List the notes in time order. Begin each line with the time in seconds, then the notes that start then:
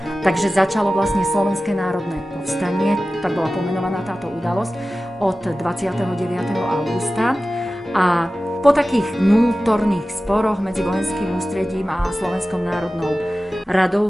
0.02 D#3 D#4
0.22 A#4
0.34 C#4
0.38 G#4
0.52 D#3
0.69 A#4
0.83 C#4
1.02 D#3 A#4
1.33 C#4
1.51 D#3
1.99 D#3 C#4 F#4
2.30 C#4
2.48 D#3 C#4 A#4
2.65 C#4 A#4
2.79 C#4 A#4
2.97 D#3 D#4 G#4
3.13 D#4 G#4
3.29 A#3 D#4 G#4
3.45 C#3 F#4
3.76 C3
3.95 A#2 G#3 C#4
4.25 G#3
4.42 A#2
4.74 C#4
4.91 A#2
5.23 G#4
5.41 A#2
5.72 C#4
5.91 A#2 G#3 C#4 G#4
6.21 G#3
6.38 A#2 C#4 A#4
6.55 C#4 A#4
6.69 G#3 C#4 A#4
6.86 A#2 F4 G#4
7.02 F4 G#4
7.18 F4 G#4
7.34 A#2 F4
7.66 G#2
7.85 F#2 A#3 C#4
8.14 A#3
8.34 F#2
8.65 D#4
8.82 F#2 C#4
9.00 D#4
9.12 A#3 C#4
9.30 F#2
9.59 A#3
9.77 F#2 A#3 C#4 F#4
10.27 F#2
10.59 D#4
10.75 F#2 C#4
10.92 D#4
11.07 A#3 F#4
11.26 F#2
11.56 C#4
11.74 F2
12.05 A4
12.22 F2 D#5
12.71 F2 D#5
13.02 A4
13.20 F2
13.52 G#4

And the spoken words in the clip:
Takže začalo vlastne Slovenské národné povstanie, tak bola pomenovaná táto udalosť, od 29. augusta. A po takých vnútorných sporoch medzi vojenským ústredím a Slovenskou národnou radou